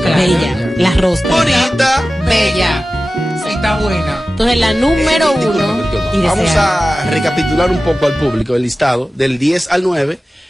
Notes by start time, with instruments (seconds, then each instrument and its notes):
Already playing: tine electric piano B3 D4 F#4 G#4, soprano saxophone D5
0.03 fretless electric bass A#2, clean electric guitar F#3 B3 D4 G#4
0.18 muted fretless electric bass stroke
0.27 fretless electric bass D2, tine electric piano B3 D4 F#4 B4, soprano saxophone A#4, muted clean electric guitar stroke
0.41 clean electric guitar B3 D4 G#4
0.51 fretless electric bass A#2, soprano saxophone C#5, muted clean electric guitar stroke
0.64 tine electric piano B3 D4 F#4 G#4, muted clean electric guitar stroke
0.76 fretless electric bass A#2
0.90 muted clean electric guitar stroke
1.01 muted fretless electric bass stroke
1.13 fretless electric bass A#1, muted clean electric guitar stroke
1.24 clean electric guitar F#3 B3 D4 G#4, tine electric piano B3 D4 F#4 A#4, soprano saxophone D5
1.38 fretless electric bass A#2, muted clean electric guitar stroke
1.48 fretless electric bass F2, clean electric guitar F#3 B3 D4 G#4, tine electric piano F#4 G#4
1.61 muted fretless electric bass stroke
1.71 fretless electric bass A#2, tine electric piano B3 D4 F#4 G#4, muted clean electric guitar stroke
1.86 muted clean electric guitar stroke, muted fretless electric bass stroke
1.96 fretless electric bass D#2, clean electric guitar F#3 C#4 F4 A#4, tenor saxophone A#3, soprano saxophone A#4
2.10 tenor saxophone C#4, soprano saxophone C#5, muted clean electric guitar stroke
2.21 tenor saxophone D#4, soprano saxophone D#5, muted clean electric guitar stroke
2.34 fretless electric bass C#2, clean electric guitar C#4 F4 A#4
2.46 muted clean electric guitar stroke
2.57 fretless electric bass A#1, tine electric piano A#3 C#4 F4 F#4
2.68 tine electric piano A#3 C#4 F4 F#4, tenor saxophone F4, soprano saxophone F5, muted clean electric guitar stroke
2.80 tine electric piano F4, muted clean electric guitar stroke
2.91 fretless electric bass C#2, clean electric guitar F#3 C#4 F4 A#4, tine electric piano F4 G#4
3.06 tenor saxophone F#4, soprano saxophone F#5, muted clean electric guitar stroke
3.14 fretless electric bass D#3, clean electric guitar F#3 C#4 F4 A#4, tine electric piano A#3 C#4 F4 F#4
3.41 clean electric guitar F#3 C#4 F4 A#4, tenor saxophone D#4, soprano saxophone D#5
3.52 fretless electric bass C#2, tine electric piano F#3 A#3 C#4 F4, tenor saxophone F4, soprano saxophone F5, muted clean electric guitar stroke
3.65 muted clean electric guitar stroke
3.79 fretless electric bass A#1, clean electric guitar C#4 F4 A#4
3.89 fretless electric bass D#2, clean electric guitar F#3 C#4 F4 A#4, tenor saxophone D#4, soprano saxophone D#5
4.02 muted clean electric guitar stroke
4.14 muted clean electric guitar stroke, muted fretless electric bass stroke
4.27 fretless electric bass F#2, clean electric guitar C#4 F4 A#4
4.38 muted clean electric guitar stroke, muted fretless electric bass stroke
4.49 fretless electric bass D#2, tine electric piano A#3 C#4 F4 F#4
4.61 tine electric piano A#3 C#4 F4 G#4, tenor saxophone C#4, soprano saxophone C#5, muted clean electric guitar stroke
4.75 muted clean electric guitar stroke
4.87 fretless electric bass A#1, clean electric guitar F#3 C#4 F4 A#4, tine electric piano F4 F#4
5.01 muted clean electric guitar stroke
5.10 clean electric guitar F#3 C#4 F4 A#4, tine electric piano A#3 C#4 F4 F#4
5.35 fretless electric bass D#3, clean electric guitar F#3 C#4 F4 A#4, tenor saxophone D#4, soprano saxophone D#5
5.46 tine electric piano A#3 C#4 F4 G#4, tenor saxophone F4, soprano saxophone F5, muted fretless electric bass stroke
5.58 fretless electric bass D#3, tenor saxophone D#4, soprano saxophone D#5, muted clean electric guitar stroke
5.72 clean electric guitar C#4 F4 A#4, muted fretless electric bass stroke
5.83 fretless electric bass G#1, clean electric guitar F#3 B3 D#4 A#4
5.96 tenor saxophone D#4, soprano saxophone D#5, muted clean electric guitar stroke
6.08 muted clean electric guitar stroke
6.21 fretless electric bass F#1, clean electric guitar B3 D#4 A#4
6.32 tenor saxophone F#4, soprano saxophone F#5, muted clean electric guitar stroke
6.43 fretless electric bass D#2, tine electric piano A#3 B3 D#4 F#4, soprano saxophone D#5
6.48 tenor saxophone D#4
6.55 tine electric piano A#3 B3 D#4 F4, tenor saxophone D#4, soprano saxophone D#5, muted clean electric guitar stroke
6.69 muted clean electric guitar stroke
6.80 fretless electric bass F#1, clean electric guitar F#3 B3 D#4 A#4, tine electric piano D#4 F4, tenor saxophone F#4, soprano saxophone F#5
6.93 muted clean electric guitar stroke
7.03 fretless electric bass G#2, clean electric guitar F#3 B3 D#4 A#4, tine electric piano A#3 B3 D#4 G#4
7.29 clean electric guitar F#3 B3 D#4 A#4
7.42 fretless electric bass F#1, tine electric piano A#3 B3 D#4 F#4
7.55 muted clean electric guitar stroke
7.66 fretless electric bass G#1, clean electric guitar B3 D#4 A#4
7.76 fretless electric bass A#1, clean electric guitar F3 B3 D4 G#4, tenor saxophone D4, soprano saxophone D5
7.92 muted clean electric guitar stroke
8.02 tenor saxophone D4, soprano saxophone D5, muted fretless electric bass stroke, muted clean electric guitar stroke
8.15 fretless electric bass D2, clean electric guitar B3 D4 G#4
8.26 tenor saxophone D#4, soprano saxophone D#5, muted clean electric guitar stroke
8.35 tenor saxophone D4, soprano saxophone D5